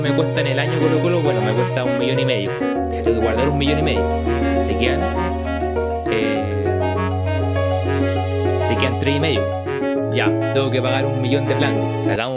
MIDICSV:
0, 0, Header, 1, 6, 480
1, 0, Start_track
1, 0, Tempo, 600000
1, 768, Time_signature, 3, 2, 24, 8
1, 9726, End_track
2, 0, Start_track
2, 0, Title_t, "Marimba"
2, 0, Program_c, 0, 12
2, 0, Note_on_c, 0, 75, 67
2, 37, Note_on_c, 0, 73, 80
2, 82, Note_off_c, 0, 75, 0
2, 161, Note_on_c, 0, 75, 59
2, 200, Note_off_c, 0, 73, 0
2, 281, Note_on_c, 0, 73, 66
2, 321, Note_off_c, 0, 75, 0
2, 404, Note_on_c, 0, 75, 71
2, 441, Note_off_c, 0, 73, 0
2, 523, Note_on_c, 0, 70, 64
2, 563, Note_off_c, 0, 75, 0
2, 646, Note_on_c, 0, 71, 70
2, 682, Note_off_c, 0, 70, 0
2, 764, Note_on_c, 0, 75, 83
2, 803, Note_off_c, 0, 71, 0
2, 887, Note_on_c, 0, 70, 67
2, 922, Note_off_c, 0, 75, 0
2, 1003, Note_on_c, 0, 73, 66
2, 1043, Note_off_c, 0, 70, 0
2, 1122, Note_on_c, 0, 78, 80
2, 1162, Note_off_c, 0, 73, 0
2, 1246, Note_on_c, 0, 82, 68
2, 1282, Note_off_c, 0, 78, 0
2, 1360, Note_on_c, 0, 75, 71
2, 1403, Note_off_c, 0, 82, 0
2, 1484, Note_on_c, 0, 73, 82
2, 1521, Note_off_c, 0, 75, 0
2, 1606, Note_on_c, 0, 75, 66
2, 1642, Note_off_c, 0, 73, 0
2, 1724, Note_on_c, 0, 73, 65
2, 1763, Note_off_c, 0, 75, 0
2, 1842, Note_on_c, 0, 75, 81
2, 1882, Note_off_c, 0, 73, 0
2, 1967, Note_on_c, 0, 70, 72
2, 2002, Note_off_c, 0, 75, 0
2, 2084, Note_on_c, 0, 71, 72
2, 2123, Note_off_c, 0, 70, 0
2, 2202, Note_on_c, 0, 77, 88
2, 2242, Note_off_c, 0, 71, 0
2, 2328, Note_on_c, 0, 70, 71
2, 2362, Note_off_c, 0, 77, 0
2, 2448, Note_on_c, 0, 75, 67
2, 2484, Note_off_c, 0, 70, 0
2, 2564, Note_on_c, 0, 78, 79
2, 2604, Note_off_c, 0, 75, 0
2, 2688, Note_on_c, 0, 82, 76
2, 2722, Note_off_c, 0, 78, 0
2, 2808, Note_on_c, 0, 77, 69
2, 2844, Note_off_c, 0, 82, 0
2, 2931, Note_on_c, 0, 75, 86
2, 2964, Note_off_c, 0, 77, 0
2, 3047, Note_on_c, 0, 77, 61
2, 3085, Note_off_c, 0, 75, 0
2, 3166, Note_on_c, 0, 75, 64
2, 3204, Note_off_c, 0, 77, 0
2, 3284, Note_on_c, 0, 77, 78
2, 3323, Note_off_c, 0, 75, 0
2, 3408, Note_on_c, 0, 70, 66
2, 3443, Note_off_c, 0, 77, 0
2, 3533, Note_on_c, 0, 73, 72
2, 3564, Note_off_c, 0, 70, 0
2, 3646, Note_on_c, 0, 77, 88
2, 3686, Note_off_c, 0, 73, 0
2, 3763, Note_on_c, 0, 70, 71
2, 3803, Note_off_c, 0, 77, 0
2, 3889, Note_on_c, 0, 75, 72
2, 3922, Note_off_c, 0, 70, 0
2, 4006, Note_on_c, 0, 78, 84
2, 4044, Note_off_c, 0, 75, 0
2, 4122, Note_on_c, 0, 82, 77
2, 4163, Note_off_c, 0, 78, 0
2, 4242, Note_on_c, 0, 77, 69
2, 4282, Note_off_c, 0, 82, 0
2, 4362, Note_on_c, 0, 75, 84
2, 4402, Note_off_c, 0, 77, 0
2, 4483, Note_on_c, 0, 77, 71
2, 4522, Note_off_c, 0, 75, 0
2, 4610, Note_on_c, 0, 75, 67
2, 4642, Note_off_c, 0, 77, 0
2, 4723, Note_on_c, 0, 77, 77
2, 4764, Note_off_c, 0, 75, 0
2, 4848, Note_on_c, 0, 70, 70
2, 4882, Note_off_c, 0, 77, 0
2, 4966, Note_on_c, 0, 73, 76
2, 5004, Note_off_c, 0, 70, 0
2, 5084, Note_on_c, 0, 78, 86
2, 5123, Note_off_c, 0, 73, 0
2, 5210, Note_on_c, 0, 68, 73
2, 5243, Note_off_c, 0, 78, 0
2, 5334, Note_on_c, 0, 75, 74
2, 5364, Note_off_c, 0, 68, 0
2, 5452, Note_on_c, 0, 80, 89
2, 5486, Note_off_c, 0, 75, 0
2, 5570, Note_on_c, 0, 85, 74
2, 5605, Note_off_c, 0, 80, 0
2, 5689, Note_on_c, 0, 78, 74
2, 5724, Note_off_c, 0, 85, 0
2, 5809, Note_on_c, 0, 75, 92
2, 5844, Note_off_c, 0, 78, 0
2, 5932, Note_on_c, 0, 78, 61
2, 5964, Note_off_c, 0, 75, 0
2, 6052, Note_on_c, 0, 75, 71
2, 6085, Note_off_c, 0, 78, 0
2, 6168, Note_on_c, 0, 78, 86
2, 6205, Note_off_c, 0, 75, 0
2, 6288, Note_on_c, 0, 68, 70
2, 6324, Note_off_c, 0, 78, 0
2, 6412, Note_on_c, 0, 73, 75
2, 6444, Note_off_c, 0, 68, 0
2, 6529, Note_on_c, 0, 78, 91
2, 6565, Note_off_c, 0, 73, 0
2, 6652, Note_on_c, 0, 68, 74
2, 6684, Note_off_c, 0, 78, 0
2, 6776, Note_on_c, 0, 75, 73
2, 6805, Note_off_c, 0, 68, 0
2, 6891, Note_on_c, 0, 80, 88
2, 6927, Note_off_c, 0, 75, 0
2, 7016, Note_on_c, 0, 85, 68
2, 7045, Note_off_c, 0, 80, 0
2, 7133, Note_on_c, 0, 78, 71
2, 7167, Note_off_c, 0, 85, 0
2, 7246, Note_on_c, 0, 75, 81
2, 7286, Note_off_c, 0, 78, 0
2, 7372, Note_on_c, 0, 78, 66
2, 7403, Note_off_c, 0, 75, 0
2, 7497, Note_on_c, 0, 75, 67
2, 7525, Note_off_c, 0, 78, 0
2, 7615, Note_on_c, 0, 78, 75
2, 7647, Note_off_c, 0, 75, 0
2, 7734, Note_on_c, 0, 68, 69
2, 7766, Note_off_c, 0, 78, 0
2, 7858, Note_on_c, 0, 73, 70
2, 7886, Note_off_c, 0, 68, 0
2, 7979, Note_on_c, 0, 75, 88
2, 8007, Note_off_c, 0, 73, 0
2, 8098, Note_on_c, 0, 68, 69
2, 8128, Note_off_c, 0, 75, 0
2, 8223, Note_on_c, 0, 73, 62
2, 8247, Note_off_c, 0, 68, 0
2, 8333, Note_on_c, 0, 76, 81
2, 8369, Note_off_c, 0, 73, 0
2, 8461, Note_on_c, 0, 80, 68
2, 8486, Note_off_c, 0, 76, 0
2, 8575, Note_on_c, 0, 75, 61
2, 8609, Note_off_c, 0, 80, 0
2, 8697, Note_on_c, 0, 73, 74
2, 8726, Note_off_c, 0, 75, 0
2, 8810, Note_on_c, 0, 75, 59
2, 8847, Note_off_c, 0, 73, 0
2, 8928, Note_on_c, 0, 73, 61
2, 8965, Note_off_c, 0, 75, 0
2, 9056, Note_on_c, 0, 75, 67
2, 9084, Note_off_c, 0, 73, 0
2, 9173, Note_on_c, 0, 68, 62
2, 9207, Note_off_c, 0, 75, 0
2, 9292, Note_on_c, 0, 69, 61
2, 9326, Note_off_c, 0, 68, 0
2, 9411, Note_on_c, 0, 75, 78
2, 9445, Note_off_c, 0, 69, 0
2, 9526, Note_on_c, 0, 68, 62
2, 9565, Note_off_c, 0, 75, 0
2, 9650, Note_on_c, 0, 73, 59
2, 9683, Note_off_c, 0, 68, 0
2, 9726, Note_off_c, 0, 73, 0
2, 9726, End_track
3, 0, Start_track
3, 0, Title_t, "Grand piano"
3, 0, Program_c, 1, 0
3, 45, Note_on_c, 1, 61, 69
3, 164, Note_on_c, 1, 70, 72
3, 203, Note_off_c, 1, 61, 0
3, 281, Note_on_c, 1, 71, 83
3, 323, Note_off_c, 1, 70, 0
3, 441, Note_off_c, 1, 71, 0
3, 523, Note_on_c, 1, 66, 62
3, 643, Note_on_c, 1, 61, 79
3, 682, Note_off_c, 1, 66, 0
3, 763, Note_on_c, 1, 70, 64
3, 802, Note_off_c, 1, 61, 0
3, 922, Note_off_c, 1, 70, 0
3, 1000, Note_on_c, 1, 66, 92
3, 1119, Note_on_c, 1, 73, 68
3, 1161, Note_off_c, 1, 66, 0
3, 1239, Note_on_c, 1, 70, 64
3, 1281, Note_off_c, 1, 73, 0
3, 1401, Note_off_c, 1, 70, 0
3, 1482, Note_on_c, 1, 61, 71
3, 1603, Note_on_c, 1, 70, 75
3, 1642, Note_off_c, 1, 61, 0
3, 1723, Note_on_c, 1, 71, 88
3, 1762, Note_off_c, 1, 70, 0
3, 1882, Note_off_c, 1, 71, 0
3, 1964, Note_on_c, 1, 66, 64
3, 2083, Note_on_c, 1, 61, 84
3, 2122, Note_off_c, 1, 66, 0
3, 2204, Note_on_c, 1, 66, 69
3, 2242, Note_off_c, 1, 61, 0
3, 2362, Note_off_c, 1, 66, 0
3, 2448, Note_on_c, 1, 65, 92
3, 2570, Note_on_c, 1, 73, 73
3, 2604, Note_off_c, 1, 65, 0
3, 2688, Note_on_c, 1, 66, 64
3, 2725, Note_off_c, 1, 73, 0
3, 2844, Note_off_c, 1, 66, 0
3, 3048, Note_on_c, 1, 66, 75
3, 3168, Note_on_c, 1, 70, 98
3, 3204, Note_off_c, 1, 66, 0
3, 3324, Note_off_c, 1, 70, 0
3, 3410, Note_on_c, 1, 65, 73
3, 3531, Note_on_c, 1, 61, 81
3, 3565, Note_off_c, 1, 65, 0
3, 3652, Note_on_c, 1, 66, 72
3, 3685, Note_off_c, 1, 61, 0
3, 3805, Note_off_c, 1, 66, 0
3, 3888, Note_on_c, 1, 65, 88
3, 4007, Note_on_c, 1, 73, 77
3, 4044, Note_off_c, 1, 65, 0
3, 4130, Note_on_c, 1, 66, 67
3, 4164, Note_off_c, 1, 73, 0
3, 4284, Note_off_c, 1, 66, 0
3, 4490, Note_on_c, 1, 66, 78
3, 4607, Note_on_c, 1, 70, 95
3, 4644, Note_off_c, 1, 66, 0
3, 4764, Note_off_c, 1, 70, 0
3, 4846, Note_on_c, 1, 65, 68
3, 4968, Note_on_c, 1, 61, 88
3, 5003, Note_off_c, 1, 65, 0
3, 5087, Note_on_c, 1, 68, 67
3, 5124, Note_off_c, 1, 61, 0
3, 5244, Note_off_c, 1, 68, 0
3, 5323, Note_on_c, 1, 66, 93
3, 5441, Note_on_c, 1, 75, 73
3, 5482, Note_off_c, 1, 66, 0
3, 5560, Note_on_c, 1, 68, 69
3, 5601, Note_off_c, 1, 75, 0
3, 5721, Note_off_c, 1, 68, 0
3, 5923, Note_on_c, 1, 68, 76
3, 6045, Note_on_c, 1, 73, 101
3, 6082, Note_off_c, 1, 68, 0
3, 6203, Note_off_c, 1, 73, 0
3, 6282, Note_on_c, 1, 66, 73
3, 6400, Note_on_c, 1, 61, 88
3, 6442, Note_off_c, 1, 66, 0
3, 6522, Note_on_c, 1, 68, 67
3, 6561, Note_off_c, 1, 61, 0
3, 6682, Note_off_c, 1, 68, 0
3, 6760, Note_on_c, 1, 66, 95
3, 6885, Note_on_c, 1, 75, 73
3, 6921, Note_off_c, 1, 66, 0
3, 7008, Note_on_c, 1, 68, 69
3, 7043, Note_off_c, 1, 75, 0
3, 7164, Note_off_c, 1, 68, 0
3, 7369, Note_on_c, 1, 68, 72
3, 7485, Note_on_c, 1, 73, 93
3, 7524, Note_off_c, 1, 68, 0
3, 7643, Note_off_c, 1, 73, 0
3, 7727, Note_on_c, 1, 66, 71
3, 7848, Note_on_c, 1, 61, 85
3, 7883, Note_off_c, 1, 66, 0
3, 7965, Note_on_c, 1, 68, 63
3, 8004, Note_off_c, 1, 61, 0
3, 8123, Note_off_c, 1, 68, 0
3, 8206, Note_on_c, 1, 64, 90
3, 8328, Note_on_c, 1, 73, 63
3, 8363, Note_off_c, 1, 64, 0
3, 8452, Note_on_c, 1, 68, 65
3, 8484, Note_off_c, 1, 73, 0
3, 8605, Note_off_c, 1, 68, 0
3, 8808, Note_on_c, 1, 68, 63
3, 8964, Note_off_c, 1, 68, 0
3, 9166, Note_on_c, 1, 64, 58
3, 9283, Note_on_c, 1, 61, 74
3, 9323, Note_off_c, 1, 64, 0
3, 9405, Note_on_c, 1, 68, 63
3, 9442, Note_off_c, 1, 61, 0
3, 9563, Note_off_c, 1, 68, 0
3, 9641, Note_on_c, 1, 64, 78
3, 9726, Note_off_c, 1, 64, 0
3, 9726, End_track
4, 0, Start_track
4, 0, Title_t, "Violin section"
4, 0, Program_c, 2, 48
4, 0, Note_on_c, 2, 63, 72
4, 0, Note_on_c, 2, 70, 71
4, 2051, Note_off_c, 2, 63, 0
4, 2051, Note_off_c, 2, 70, 0
4, 2220, Note_on_c, 2, 61, 72
4, 2223, Note_on_c, 2, 66, 68
4, 4942, Note_off_c, 2, 61, 0
4, 4943, Note_off_c, 2, 66, 0
4, 5084, Note_on_c, 2, 68, 77
4, 5088, Note_on_c, 2, 61, 74
4, 7814, Note_off_c, 2, 68, 0
4, 7816, Note_off_c, 2, 61, 0
4, 7977, Note_on_c, 2, 69, 67
4, 7980, Note_on_c, 2, 61, 71
4, 9726, Note_off_c, 2, 61, 0
4, 9726, Note_off_c, 2, 69, 0
4, 9726, End_track
5, 0, Start_track
5, 0, Title_t, "Pipe organ"
5, 0, Program_c, 3, 19
5, 40, Note_on_c, 3, 61, 77
5, 133, Note_off_c, 3, 61, 0
5, 528, Note_on_c, 3, 49, 67
5, 618, Note_off_c, 3, 49, 0
5, 644, Note_on_c, 3, 59, 64
5, 736, Note_off_c, 3, 59, 0
5, 1121, Note_on_c, 3, 61, 89
5, 1214, Note_off_c, 3, 61, 0
5, 1244, Note_on_c, 3, 54, 66
5, 1335, Note_off_c, 3, 54, 0
5, 1483, Note_on_c, 3, 61, 86
5, 1575, Note_off_c, 3, 61, 0
5, 1966, Note_on_c, 3, 49, 72
5, 2056, Note_off_c, 3, 49, 0
5, 2087, Note_on_c, 3, 59, 66
5, 2178, Note_off_c, 3, 59, 0
5, 2568, Note_on_c, 3, 61, 86
5, 2658, Note_off_c, 3, 61, 0
5, 2684, Note_on_c, 3, 53, 68
5, 2776, Note_off_c, 3, 53, 0
5, 2925, Note_on_c, 3, 61, 83
5, 3016, Note_off_c, 3, 61, 0
5, 3408, Note_on_c, 3, 49, 67
5, 3498, Note_off_c, 3, 49, 0
5, 3524, Note_on_c, 3, 58, 66
5, 3616, Note_off_c, 3, 58, 0
5, 4002, Note_on_c, 3, 61, 90
5, 4094, Note_off_c, 3, 61, 0
5, 4128, Note_on_c, 3, 53, 69
5, 4218, Note_off_c, 3, 53, 0
5, 4363, Note_on_c, 3, 61, 87
5, 4455, Note_off_c, 3, 61, 0
5, 4847, Note_on_c, 3, 49, 76
5, 4938, Note_off_c, 3, 49, 0
5, 4970, Note_on_c, 3, 58, 69
5, 5059, Note_off_c, 3, 58, 0
5, 5448, Note_on_c, 3, 63, 98
5, 5538, Note_off_c, 3, 63, 0
5, 5568, Note_on_c, 3, 54, 72
5, 5658, Note_off_c, 3, 54, 0
5, 5807, Note_on_c, 3, 63, 85
5, 5897, Note_off_c, 3, 63, 0
5, 6288, Note_on_c, 3, 49, 76
5, 6378, Note_off_c, 3, 49, 0
5, 6412, Note_on_c, 3, 61, 69
5, 6500, Note_off_c, 3, 61, 0
5, 6889, Note_on_c, 3, 63, 90
5, 6979, Note_off_c, 3, 63, 0
5, 7003, Note_on_c, 3, 54, 77
5, 7095, Note_off_c, 3, 54, 0
5, 7245, Note_on_c, 3, 63, 84
5, 7336, Note_off_c, 3, 63, 0
5, 7724, Note_on_c, 3, 49, 71
5, 7815, Note_off_c, 3, 49, 0
5, 7848, Note_on_c, 3, 61, 65
5, 7938, Note_off_c, 3, 61, 0
5, 8323, Note_on_c, 3, 61, 85
5, 8415, Note_off_c, 3, 61, 0
5, 8684, Note_on_c, 3, 61, 76
5, 8775, Note_off_c, 3, 61, 0
5, 9162, Note_on_c, 3, 49, 65
5, 9254, Note_off_c, 3, 49, 0
5, 9284, Note_on_c, 3, 57, 60
5, 9376, Note_off_c, 3, 57, 0
5, 9726, End_track
6, 0, Start_track
6, 0, Title_t, "Bass clarinet"
6, 0, Program_c, 4, 71
6, 0, Note_on_c, 4, 47, 70
6, 2077, Note_off_c, 4, 47, 0
6, 2205, Note_on_c, 4, 39, 78
6, 4958, Note_off_c, 4, 39, 0
6, 5090, Note_on_c, 4, 42, 78
6, 7841, Note_off_c, 4, 42, 0
6, 7965, Note_on_c, 4, 45, 73
6, 9726, Note_off_c, 4, 45, 0
6, 9726, End_track
0, 0, End_of_file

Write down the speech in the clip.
me cuesta en el año Colo Colo? Bueno, me cuesta un millón y medio. Ya tengo que guardar un millón y medio. Te quedan... Eh, te quedan 3 y medio. Ya, tengo que pagar un millón de Blandy. Sacamos